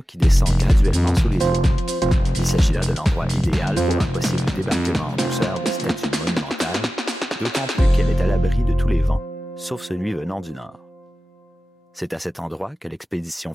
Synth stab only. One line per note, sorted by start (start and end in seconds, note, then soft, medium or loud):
1.40 1.98 F3 medium
1.40 1.98 C4 medium
1.40 1.98 F4 medium
1.40 1.98 C5 loud
2.02 2.10 F3 medium
2.02 2.10 C4 medium
2.02 2.10 F4 medium
2.02 2.10 C5 loud
3.77 3.89 F3 medium
3.77 3.89 C4 medium
3.77 3.89 F4 medium
3.77 3.89 C5 medium
5.18 5.76 F3 medium
5.18 5.76 C4 medium
5.18 5.76 F4 medium
5.18 5.76 C5 loud
7.78 12.06 F3 medium
7.78 12.06 C4 medium
7.78 12.06 F4 medium
7.78 12.06 C5 medium